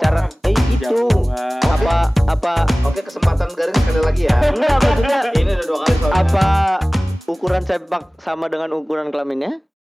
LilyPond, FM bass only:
\new Staff \with { instrumentName = "FM bass" } { \clef bass \time 4/4 \key gis \minor \tempo 4 = 113 gis,,8 r16 gis,,16 b,,8 r8 fis,,8 r8 gis,,8 a,,8 | gis,,8 r16 gis,,16 b,,8 r8 fis,,8 r8 gis,,8 eis,,8 | e,,8 r16 e,,16 g,,8 r8 e,,8 r8 fis,,8 e,8 | dis,8 r16 dis,16 fis,8 r8 cis,8 r8 dis,8 e,8 | }